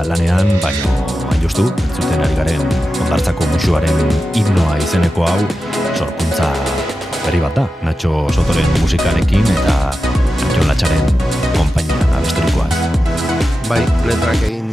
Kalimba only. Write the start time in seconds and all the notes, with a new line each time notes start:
0.38 C#5
0.50 C#5
2.13 C#5
2.59 C#5
3.17 B4
3.76 C#5
3.87 C#5
3.99 G#4
5.85 C#5
6.31 C#5
7.13 D#5
7.24 B4